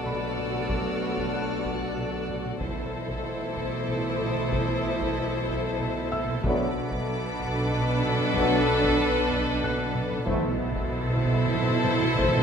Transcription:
0.00 2.56 B1 medium
0.00 2.57 B2 medium
0.00 2.57 F#3 medium
0.00 2.57 A3 medium
0.00 2.57 B3 medium
0.00 2.57 D4 medium
0.00 2.57 F#4 medium
0.00 2.57 A4 soft
0.00 2.57 A4 medium
0.00 2.57 D5 soft
0.00 2.57 D5 medium
0.00 2.57 F#5 soft
0.00 2.26 D6 soft
0.00 2.26 E6 soft
0.00 impact medium
0.05 1.93 B5 medium
0.05 1.71 F6 soft
0.05 taiko mid medium
0.37 taiko mid medium
0.53 taiko mid soft
0.69 taiko loud
1.17 taiko medium
1.34 3.21 F#5 soft
1.34 3.21 F#6 soft
1.65 taiko medium
1.71 2.25 F#6 soft
1.97 taiko mid medium
2.29 taiko mid medium
2.45 taiko mid soft
2.60 6.39 B1 medium
2.60 6.40 B2 medium
2.60 6.39 E3 medium
2.60 6.39 A3 medium
2.60 6.40 E4 medium
2.60 6.27 E4 medium
2.60 6.40 A4 medium
2.60 6.40 A4 soft
2.60 6.44 C5 medium
2.60 6.40 C5 medium
2.60 6.27 C5 medium
2.60 6.44 E5 soft
2.60 6.08 C6 soft
2.60 taiko loud
3.09 taiko medium
3.22 6.07 D6 medium
3.57 taiko medium
3.86 6.07 D#6 medium
3.86 taiko mid medium
4.20 taiko mid medium
4.36 taiko mid soft
4.52 taiko loud
5.00 taiko medium
5.48 taiko medium
5.80 taiko mid medium
6.12 7.99 E5 medium
6.12 7.99 E6 medium
6.12 taiko mid medium
6.28 taiko mid medium
6.43 10.23 B1 medium
6.43 10.22 B2 medium
6.43 7.35 B2 loud
6.43 6.66 F#3 medium
6.43 6.66 A3 medium
6.43 6.67 B3 medium
6.43 10.23 D4 loud
6.43 6.66 D4 medium
6.43 10.23 A4 loud
6.43 10.23 A4 medium
6.43 10.23 B4 loud
6.43 10.28 D5 medium
6.43 10.28 F#5 medium
6.43 9.91 B5 medium
6.43 8.57 D6 medium
6.43 taiko loud
6.91 taiko medium
7.39 taiko medium
7.71 taiko mid medium
8.03 taiko mid medium
8.19 taiko mid medium
8.34 8.58 F#3 loud
8.34 8.58 A3 medium
8.34 8.57 B3 medium
8.34 8.57 D4 medium
8.34 taiko loud
8.57 9.27 C#6 medium
8.83 taiko medium
9.31 taiko medium
9.63 11.51 F#6 medium
9.63 taiko mid medium
9.95 taiko mid medium
10.11 taiko mid medium
10.25 12.42 B1 medium
10.25 12.42 B2 medium
10.25 10.33 B2 soft
10.25 10.50 A3 medium
10.25 10.48 E4 medium
10.25 12.42 E4 loud
10.25 12.42 A4 loud
10.25 12.42 A4 medium
10.25 10.48 C5 medium
10.25 12.42 C5 loud
10.25 12.42 C5 medium
10.25 12.42 E5 medium
10.25 taiko loud
10.29 10.51 E3 medium
10.34 10.41 B2 soft
10.42 10.48 B2 soft
10.49 10.56 B2 soft
10.57 10.64 B2 soft
10.65 10.70 B2 soft
10.72 10.77 B2 soft
10.72 taiko medium
10.78 10.86 B2 soft
10.87 10.93 B2 soft
10.94 11.00 B2 soft
11.01 11.08 B2 soft
11.09 11.15 B2 medium
11.17 11.23 B2 medium
11.23 11.31 B2 soft
11.23 taiko medium
11.32 11.38 B2 soft
11.39 11.45 B2 medium
11.46 11.53 B2 medium
11.54 11.60 B2 medium
11.54 taiko mid medium
11.61 11.68 B2 medium
11.69 11.76 B2 medium
11.77 11.83 B2 medium
11.84 11.91 B2 medium
11.84 taiko mid medium
11.92 11.99 B2 medium
12.00 12.06 B2 medium
12.00 taiko mid medium
12.07 12.14 B2 medium
12.15 12.21 B2 medium
12.15 taiko loud
12.19 12.28 B2 medium
12.19 12.41 E3 medium
12.19 12.41 A3 medium
12.19 12.41 E4 medium
12.19 12.41 C5 medium
12.29 12.35 B2 medium
12.37 12.42 B2 medium

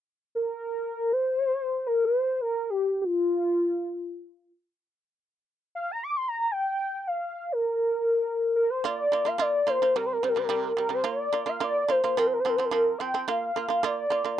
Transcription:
0.35 1.14 A#4 medium
1.12 1.88 C5 loud
1.87 2.06 A#4 medium
2.05 2.42 C5 medium
2.41 2.71 A#4 medium
2.70 3.02 G4 medium
3.02 4.52 F4 medium
3.02 3.06 G4 medium
5.75 5.93 F5 medium
5.91 6.05 A#5 medium
6.03 6.18 D6 medium
6.16 6.30 C6 medium
6.28 6.38 A#5 medium
6.39 6.53 A#5 medium
6.51 7.09 G5 medium
7.07 7.54 F5 medium
7.52 8.55 A#4 medium
8.56 8.71 A#4 medium
8.70 8.84 C5 medium
8.84 9.06 A#3 medium
8.84 9.07 F4 medium
8.84 9.29 D5 loud
9.12 9.23 A#3 medium
9.12 9.24 F4 medium
9.25 9.37 A#3 medium
9.25 9.37 F4 medium
9.25 9.43 F5 medium
9.38 9.61 A#3 medium
9.38 9.62 F4 medium
9.38 9.71 D5 medium
9.67 9.78 A#3 medium
9.67 9.79 F4 medium
9.67 9.96 C5 medium
9.82 9.93 A#3 medium
9.82 9.93 F4 medium
9.96 10.18 C3 medium
9.96 10.18 G3 medium
9.96 10.07 A#4 medium
10.06 10.14 C5 medium
10.13 10.24 A#4 medium
10.22 10.34 C3 medium
10.22 10.35 G3 medium
10.22 10.30 C5 medium
10.29 10.40 A#4 medium
10.36 10.47 C3 medium
10.36 10.48 G3 medium
10.36 10.45 C5 medium
10.43 10.79 A#4 medium
10.49 10.72 C3 medium
10.49 10.72 G3 medium
10.77 10.88 C3 medium
10.77 10.89 G3 medium
10.77 10.96 A#4 medium
10.89 11.02 C3 medium
10.89 11.02 G3 medium
10.94 11.05 C5 medium
11.04 11.27 A#3 medium
11.04 11.28 F4 medium
11.04 11.51 D5 medium
11.33 11.44 A#3 medium
11.33 11.45 F4 medium
11.46 11.58 A#3 medium
11.46 11.58 F4 medium
11.46 11.62 F5 medium
11.60 11.83 A#3 medium
11.60 11.84 F4 medium
11.60 11.92 D5 loud
11.88 12.00 A#3 medium
11.88 12.01 F4 medium
11.88 12.19 C5 medium
12.04 12.15 A#3 medium
12.04 12.15 F4 medium
12.17 12.39 F3 medium
12.17 12.40 C4 medium
12.17 12.28 A#4 medium
12.27 12.35 C5 medium
12.33 12.41 A#4 medium
12.39 12.50 C5 medium
12.45 12.56 F3 medium
12.45 12.56 C4 medium
12.45 12.57 A#4 medium
12.56 12.70 F3 medium
12.56 12.70 C4 medium
12.56 12.66 C5 medium
12.65 13.00 A#4 loud
12.71 12.94 F3 medium
12.71 12.95 C4 medium
12.98 13.11 F3 medium
12.98 13.12 C4 medium
12.98 13.30 G5 medium
13.14 13.25 F3 medium
13.14 13.26 C4 medium
13.28 13.50 A#3 medium
13.28 13.50 F4 medium
13.28 13.86 F5 loud
13.56 13.67 A#3 medium
13.56 13.68 F4 medium
13.68 13.80 A#3 medium
13.68 13.81 F4 medium
13.83 14.06 A#3 medium
13.83 14.06 F4 loud
13.83 14.39 D5 loud
14.10 14.22 A#3 medium
14.10 14.23 F4 medium
14.24 14.36 A#3 medium
14.24 14.36 F4 medium

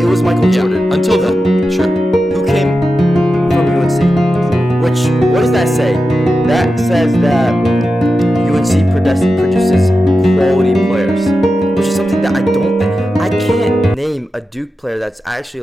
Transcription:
0.00 0.49 A#2 medium
0.00 0.59 A#3 soft
0.00 0.24 F4 medium
0.07 0.49 D4 soft
0.25 0.49 F4 medium
0.42 1.44 F#3 medium
0.59 0.93 C#4 soft
0.75 1.79 D#4 soft
0.93 1.27 C#4 medium
1.11 2.12 A#4 medium
1.28 1.62 C#4 medium
1.45 2.55 F#3 medium
1.62 1.95 C#4 soft
1.79 2.81 D#4 medium
1.96 2.30 C#4 medium
2.13 2.55 A#4 medium
2.31 2.65 C#4 medium
2.48 3.49 C#3 medium
2.65 3.32 G#3 soft
2.82 3.83 D#4 medium
2.99 4.00 F3 medium
3.16 4.15 F4 medium
3.34 3.65 G#3 medium
3.50 4.52 C#3 medium
3.67 4.34 G#3 medium
3.84 4.86 D#4 soft
4.01 4.60 F3 medium
4.17 4.60 F4 medium
4.35 4.60 G#3 medium
4.52 5.55 B2 medium
4.70 5.40 B3 medium
4.87 5.91 D#4 medium
5.04 6.08 D#3 medium
5.21 6.25 F#4 medium
5.42 5.74 B3 medium
5.56 6.60 B2 medium
5.75 6.43 B3 medium
5.94 6.69 D#4 medium
6.10 6.68 D#3 medium
6.26 6.68 F#4 medium
6.44 6.68 B3 soft
6.61 7.64 A#2 medium
6.78 7.47 A#3 medium
6.94 7.98 D4 medium
7.14 8.16 F3 medium
7.31 8.33 F4 medium
7.48 7.83 A#3 medium
7.65 8.68 A#2 medium
7.83 8.53 A#3 soft
8.01 8.76 D4 medium
8.19 8.76 F3 medium
8.35 8.75 F4 medium
8.54 8.87 A#3 soft
8.70 9.72 F#2 medium
8.87 9.55 A#3 soft
9.05 10.06 C#4 medium
9.21 10.23 F#3 medium
9.38 10.39 F#4 medium
9.56 9.88 A#3 medium
9.73 10.82 F#2 medium
9.89 10.59 A#3 medium
10.07 10.93 C#4 medium
10.24 10.74 F#3 medium
10.41 10.81 F#4 medium
10.59 10.92 A#3 medium
10.75 11.75 G3 medium
10.93 11.25 C#4 medium
11.08 12.12 D#4 medium
11.26 11.60 C#4 medium
11.43 12.46 A#4 medium
11.61 11.94 C#4 medium
11.77 12.87 G3 medium
11.95 12.29 C#4 medium
12.12 13.15 D#4 medium
12.30 12.61 C#4 medium
12.46 13.01 A#4 medium
12.63 12.87 C#4 medium
12.80 13.82 G#2 medium
12.98 13.66 B3 medium
13.15 13.94 D#4 medium
13.31 13.94 G#3 medium
13.49 13.94 A#4 medium
13.67 13.94 B3 medium
13.84 13.94 G#2 medium

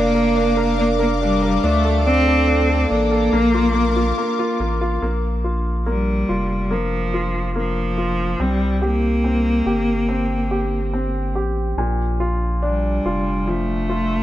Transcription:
0.00 1.59 F1 medium
0.00 0.75 A#3 loud
0.00 0.36 D4 medium
0.00 0.15 A#4 medium
0.00 1.61 A#4 medium
0.00 4.98 F5 medium
0.00 3.29 D6 medium
0.15 0.55 A#4 soft
0.36 0.77 D4 medium
0.57 0.98 A#4 medium
0.79 0.89 A#3 medium
0.79 1.20 D4 medium
0.99 1.10 A#3 medium
0.99 1.41 A#4 medium
1.21 1.65 G3 medium
1.21 1.62 D4 medium
1.42 1.63 A#4 soft
1.63 2.86 D2 loud
1.63 2.06 A3 medium
1.63 2.05 D4 medium
1.63 3.31 A4 medium
1.85 2.26 A4 soft
2.06 2.86 C4 loud
2.06 2.46 D4 soft
2.28 2.68 A4 medium
2.48 2.89 D4 medium
2.69 3.10 A4 medium
2.90 3.30 A1 medium
2.90 4.55 A#3 loud
2.90 3.31 D4 soft
3.11 3.32 A4 soft
3.32 4.13 A#1 medium
3.32 3.73 A#3 medium
3.32 5.01 A#4 medium
3.32 5.01 D6 medium
3.54 3.95 F4 soft
3.74 4.16 A#3 soft
3.96 4.38 F4 medium
4.18 4.59 A#3 soft
4.39 4.80 F4 medium
4.60 4.99 A1 medium
4.60 5.01 A#3 soft
4.81 5.01 F4 soft
5.02 6.25 A#1 medium
5.02 5.85 A#3 soft
5.44 6.27 F4 soft
5.86 6.73 G3 medium
5.86 6.69 A#3 soft
6.29 8.36 F1 medium
6.29 7.12 F4 soft
6.71 7.56 F3 medium
6.71 7.54 A#3 soft
7.14 7.96 F4 soft
7.56 8.43 F3 medium
7.56 8.37 A#3 soft
7.98 8.39 F4 soft
8.39 9.62 C2 medium
8.39 8.84 G3 medium
8.39 9.23 C4 medium
8.82 11.36 A#3 medium
8.82 9.65 G4 soft
9.24 10.07 C4 soft
9.66 11.37 G1 medium
9.66 10.50 G4 soft
10.09 10.92 C4 soft
10.51 11.34 G4 soft
10.94 11.75 C4 soft
11.35 11.74 A1 medium
11.35 11.76 G4 soft
11.77 13.00 A#1 loud
11.77 14.23 A#2 medium
12.20 13.04 F4 soft
12.62 13.51 G3 medium
12.62 14.23 D4 soft
13.05 14.23 F1 medium
13.05 13.88 F4 soft
13.47 14.23 F3 soft
13.47 14.23 A3 medium
13.90 14.23 F4 soft

